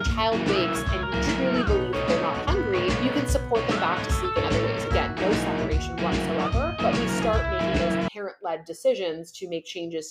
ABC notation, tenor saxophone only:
X:1
M:4/4
L:1/16
Q:"Swing" 1/4=148
K:F#mix
V:1 name="Tenor saxophone"
z16 | B,2 C4 F2 B,4 B,4- | B,3 z12 z | F2 =A2 F2 E2 F2 F4 z2 |
z16 |]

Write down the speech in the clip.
child wakes and you truly believe that they're not hungry, you can support them back to sleep in other ways. Again, no separation whatsoever, but we start making those parent led decisions to make changes